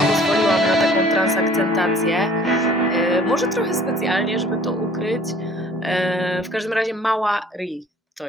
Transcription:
0.02 1.54 D3 medium
0.02 0.09 E4 loud
0.10 0.18 E4 medium
0.18 0.25 E4 medium
0.26 0.33 E4 medium
0.32 1.22 A3 medium
0.32 0.41 E4 medium
0.42 0.50 E4 medium
0.50 0.57 E4 medium
0.57 0.65 E4 medium
0.63 2.15 D4 medium
0.63 0.73 E4 medium
0.74 0.80 E4 medium
0.81 0.89 E4 medium
0.93 2.45 E4 medium
1.23 1.83 A3 medium
1.53 2.13 E3 medium
1.84 2.45 A3 medium
2.14 2.44 E3 medium
2.44 6.38 E2 medium
2.44 6.38 B2 loud
2.44 6.39 E3 loud
2.44 6.39 G3 loud
2.44 6.40 B3 loud
2.44 6.40 E4 loud

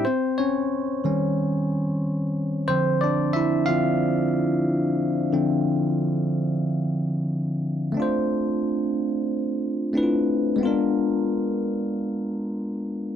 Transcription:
0.05 0.36 C4 medium
0.05 0.38 C5 medium
0.38 1.04 C#4 medium
0.38 1.65 C#5 medium
1.04 1.98 D#3 medium
1.04 1.99 G3 soft
1.04 1.99 C#4 medium
2.68 3.66 D3 medium
2.68 3.67 F3 soft
2.68 2.99 C4 medium
2.68 2.98 C5 loud
3.01 3.18 D4 medium
3.01 3.16 D5 medium
3.33 3.66 E4 medium
3.33 3.64 E5 medium
3.66 3.97 D3 soft
3.66 3.97 F3 soft
3.66 3.97 C4 soft
3.66 7.26 F4 medium
3.66 7.25 F5 medium
5.33 5.77 D3 medium
5.33 5.77 F3 soft
5.33 5.77 C4 medium
7.92 9.87 A3 medium
7.92 9.88 C4 medium
7.97 9.90 D4 medium
7.97 9.91 F4 medium
8.02 9.92 C5 medium
9.93 10.59 A3 soft
9.93 10.59 C4 soft
9.93 10.60 D4 soft
9.93 10.02 E4 soft
9.97 10.61 B4 soft
10.03 10.62 F4 soft
10.56 13.15 G#3 medium
10.56 13.15 B3 medium
10.61 10.67 C4 soft
10.61 13.15 F4 medium
10.65 13.15 D4 medium
10.65 13.15 A#4 medium

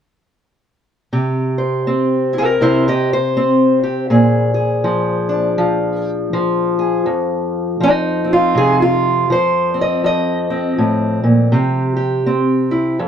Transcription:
1.13 2.59 C3 medium
1.13 2.37 G4 soft
1.58 2.61 C5 soft
1.87 3.35 C4 soft
2.33 2.61 E4 soft
2.38 2.48 G4 medium
2.38 2.87 A#4 medium
2.61 4.10 C3 medium
2.61 2.86 E4 medium
2.61 2.87 C5 medium
2.88 3.12 G4 medium
2.88 3.12 D#5 medium
3.13 6.10 C5 medium
3.37 4.07 C4 medium
3.83 4.08 G4 soft
4.10 7.04 A#2 medium
4.10 4.53 G#4 soft
4.54 6.78 G#4 soft
4.84 5.58 F3 medium
5.29 7.04 D4 soft
5.58 6.33 F3 medium
6.33 7.79 F3 medium
6.79 7.04 G#4 soft
7.06 10.03 F2 medium
7.80 9.29 F3 medium
7.80 9.07 D#4 medium
8.24 8.57 C4 soft
8.33 8.81 F4 medium
8.55 9.30 C3 medium
8.55 8.82 G#4 medium
8.82 9.31 F4 medium
9.30 12.26 F3 medium
9.30 9.81 C5 medium
9.74 10.49 C4 soft
9.81 10.05 D#5 medium
10.04 10.78 F2 medium
10.04 11.54 D#5 medium
10.50 11.53 C4 soft
10.78 11.23 A2 medium
11.23 11.53 A#2 medium
11.52 13.01 C3 medium
11.52 11.95 G4 soft
11.96 12.97 G4 soft
12.26 12.98 C4 soft
12.71 12.98 E4 soft
12.99 13.08 F2 medium

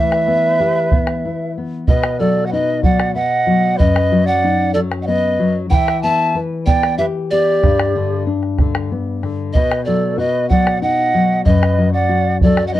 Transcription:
0.00 1.84 E3 medium
0.00 1.52 B4 medium
0.00 1.52 E5 loud
0.12 bombo rim medium
0.27 0.58 B3 medium
0.27 bombo rim soft
0.60 0.91 G4 medium
0.76 bombo rim soft
0.92 1.23 B3 medium
0.92 bombo low medium
1.07 bombo rim medium
1.25 1.55 E4 medium
1.58 1.88 B3 medium
1.87 3.76 B2 medium
1.87 2.21 B4 medium
1.87 2.21 D#5 medium
1.87 bombo low medium
2.04 bombo rim medium
2.19 2.51 F#3 medium
2.19 2.46 A4 medium
2.19 2.48 D5 medium
2.44 2.51 D#5 medium
2.44 2.54 F#5 medium
2.50 2.83 D#4 medium
2.50 2.82 B4 medium
2.50 2.83 D#5 medium
2.83 3.14 F#3 medium
2.83 3.13 D5 medium
2.83 3.13 F#5 medium
2.83 bombo low medium
3.00 bombo rim medium
3.14 3.46 B3 medium
3.14 3.19 E5 medium
3.14 3.80 F#5 loud
3.18 3.78 D#5 medium
3.47 3.78 F#3 medium
3.76 5.67 F#2 medium
3.76 4.26 B4 medium
3.76 4.28 D#5 loud
3.76 bombo low medium
3.96 bombo rim medium
4.12 4.43 F#3 medium
4.24 4.73 D5 medium
4.24 4.73 F#5 loud
4.44 4.75 D#4 medium
4.73 5.07 F#3 medium
4.73 4.79 A4 medium
4.73 4.80 D5 medium
4.92 bombo rim medium
5.01 5.08 D#5 medium
5.01 5.08 F#5 medium
5.06 5.39 B3 medium
5.06 5.55 B4 medium
5.06 5.55 D#5 loud
5.39 5.70 F#3 medium
5.69 7.58 E3 medium
5.69 5.75 F#5 medium
5.69 6.00 G5 loud
5.69 bombo low medium
5.74 6.00 E5 medium
5.88 bombo rim medium
6.02 6.34 B3 medium
6.02 6.37 E5 medium
6.02 6.37 A5 loud
6.35 6.66 B4 medium
6.65 6.98 B3 medium
6.65 6.96 D5 medium
6.65 6.96 G5 loud
6.65 bombo low medium
6.83 bombo rim medium
6.98 7.30 G4 medium
6.98 7.06 B4 medium
6.98 7.05 E5 loud
7.30 7.62 B3 medium
7.30 8.22 G4 medium
7.30 8.22 D5 loud
7.63 9.50 G2 medium
7.63 bombo rim soft
7.63 bombo low medium
7.79 bombo rim medium
7.95 8.26 D3 medium
8.27 8.57 D4 medium
8.43 bombo rim soft
8.58 8.90 D3 medium
8.58 bombo rim soft
8.58 bombo low medium
8.75 bombo rim medium
8.92 9.22 B3 medium
9.23 9.53 D3 medium
9.23 bombo rim soft
9.53 11.42 B2 medium
9.53 9.83 B4 medium
9.53 9.83 D#5 medium
9.53 bombo low medium
9.71 bombo rim medium
9.85 10.17 F#3 medium
9.85 10.18 A4 medium
9.85 10.20 D5 medium
10.17 10.48 F#4 medium
10.17 10.49 B4 medium
10.17 10.49 D#5 medium
10.49 10.81 F#3 medium
10.49 10.79 D5 medium
10.49 10.79 F#5 loud
10.49 bombo low medium
10.67 bombo rim medium
10.81 11.12 D#4 medium
10.81 11.41 D#5 medium
10.81 11.41 F#5 loud
11.14 11.44 F#3 medium
11.45 12.80 F#2 medium
11.45 11.90 B4 medium
11.45 11.89 D#5 medium
11.45 bombo low medium
11.63 bombo rim medium
11.78 12.08 F#3 medium
11.93 12.37 D5 medium
11.93 12.37 F#5 loud
12.09 12.40 F#4 medium
12.41 12.73 F#3 medium
12.41 12.64 A4 medium
12.41 12.64 D5 medium
12.41 bombo low medium
12.57 bombo rim medium
12.66 12.74 D#5 medium
12.66 12.75 F#5 medium
12.73 12.80 D#4 medium
12.73 12.80 B4 medium
12.73 12.80 D#5 loud

